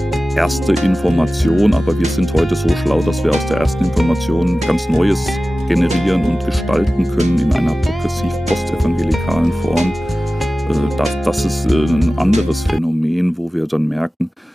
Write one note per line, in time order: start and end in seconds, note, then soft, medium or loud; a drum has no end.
0.00 0.12 F2 medium
0.00 0.76 G#3 medium
0.00 0.44 C4 medium
0.00 1.73 F4 medium
0.11 1.05 C#2 medium
0.11 2.69 C#3 medium
0.11 0.73 G#4 loud
0.11 0.42 C#5 medium
0.11 shaker medium
0.30 shaker soft
0.44 1.08 C4 medium
0.61 0.75 C5 medium
0.61 shaker soft
0.76 1.40 G#3 medium
0.76 2.01 F4 medium
0.76 1.06 C5 medium
0.76 snare loud
0.76 shaker medium
0.94 shaker soft
1.08 1.68 C#2 loud
1.08 2.04 C4 medium
1.08 1.25 G#4 medium
1.26 snare soft
1.26 shaker soft
1.39 2.76 G#3 medium
1.39 kick medium
1.39 shaker medium
1.58 shaker medium
1.72 2.33 C#2 medium
1.72 2.35 F4 medium
1.72 kick medium
1.72 shaker soft
1.89 shaker soft
2.04 3.01 C4 medium
2.04 snare loud
2.04 shaker medium
2.22 shaker medium
2.36 2.66 G1 loud
2.36 2.76 F4 medium
2.36 2.70 F4 medium
2.36 kick medium
2.36 shaker medium
2.54 shaker medium
2.68 3.61 C2 loud
2.68 4.92 C3 medium
2.68 3.36 D#4 loud
2.68 2.99 D#5 medium
2.68 kick loud
2.68 shaker medium
2.86 shaker medium
3.01 3.65 C4 medium
3.01 shaker soft
3.18 3.31 C5 medium
3.18 shaker soft
3.32 3.96 A#3 medium
3.32 3.94 G4 medium
3.32 3.63 C5 medium
3.32 snare loud
3.32 shaker medium
3.50 shaker soft
3.65 3.95 C2 loud
3.65 4.61 C4 medium
3.65 3.82 A#4 medium
3.65 kick medium
3.83 snare soft
3.83 shaker medium
3.96 4.90 C2 medium
3.96 5.01 A#3 medium
3.96 4.63 A#4 loud
3.96 kick medium
3.96 shaker medium
4.15 shaker medium
4.47 shaker soft
4.61 5.58 C4 medium
4.61 5.27 G#4 medium
4.61 snare loud
4.61 shaker medium
4.79 shaker medium
4.93 5.23 C2 medium
4.93 5.25 C3 medium
5.11 shaker medium
5.26 6.19 C2 medium
5.26 7.83 C3 medium
5.26 5.92 G#4 loud
5.26 5.56 D#5 medium
5.26 shaker medium
5.43 shaker soft
5.58 6.23 C4 medium
5.76 5.89 C5 medium
5.76 shaker soft
5.90 6.55 G#3 medium
5.90 7.16 F4 medium
5.90 6.21 A#4 medium
5.90 snare loud
5.90 shaker medium
6.08 shaker soft
6.22 6.83 C2 medium
6.22 7.19 C4 medium
6.22 6.39 G#4 medium
6.41 shaker soft
6.54 8.48 G#3 medium
6.54 kick medium
6.54 shaker medium
6.73 shaker medium
6.87 7.47 C2 medium
6.87 7.51 F4 medium
6.87 kick medium
7.04 shaker soft
7.19 8.16 C4 medium
7.19 snare loud
7.19 shaker medium
7.37 shaker medium
7.51 7.81 C2 medium
7.51 9.44 F4 medium
7.51 kick medium
7.51 shaker medium
7.56 7.86 G4 medium
7.68 shaker medium
7.83 8.76 F1 loud
7.83 10.41 F2 medium
7.83 8.50 F4 medium
7.83 8.14 D#5 medium
7.83 kick loud
7.83 shaker medium
8.01 shaker soft
8.17 8.80 C4 medium
8.33 8.47 C5 medium
8.33 shaker soft
8.47 9.12 G#3 medium
8.47 9.09 G#4 medium
8.47 8.78 C5 medium
8.47 snare loud
8.47 shaker medium
8.65 shaker soft
8.80 9.09 F1 medium
8.80 9.75 C4 medium
8.80 8.96 G#4 medium
8.80 kick medium
8.80 shaker medium
8.98 shaker medium
9.11 10.04 F1 medium
9.11 11.05 G#3 medium
9.11 9.73 A#4 loud
9.11 kick medium
9.11 shaker medium
9.30 shaker medium
9.44 10.08 F4 medium
9.62 shaker soft
9.76 10.73 C4 medium
9.76 10.40 G#4 medium
9.76 snare loud
9.76 shaker medium
9.94 shaker medium
10.09 10.38 G#1 loud
10.09 12.01 F4 medium
10.09 shaker medium
10.26 shaker medium
10.41 11.33 C#2 loud
10.41 12.78 C#3 medium
10.41 11.01 G#4 loud
10.41 10.71 C#5 medium
10.41 shaker medium
10.58 shaker soft
10.73 11.37 C4 medium
10.73 shaker medium
10.90 11.04 C5 medium
10.90 shaker soft
11.05 11.68 G#3 medium
11.05 12.30 F4 medium
11.05 11.35 C5 medium
11.05 snare loud
11.05 shaker medium
11.23 shaker soft
11.37 11.97 C#2 loud
11.37 12.34 C4 medium
11.37 11.53 G#4 medium
11.37 shaker medium
11.56 shaker soft
11.69 12.78 G#3 medium
11.69 kick medium
11.69 shaker medium
11.87 shaker medium
12.01 12.62 C#2 medium
12.01 12.66 F4 medium
12.01 kick medium
12.01 shaker soft
12.19 shaker soft
12.33 12.78 C4 medium
12.33 snare loud
12.33 shaker medium
12.51 shaker medium
12.65 12.78 G1 medium
12.65 12.78 F4 medium
12.65 kick medium
12.70 12.78 G#4 medium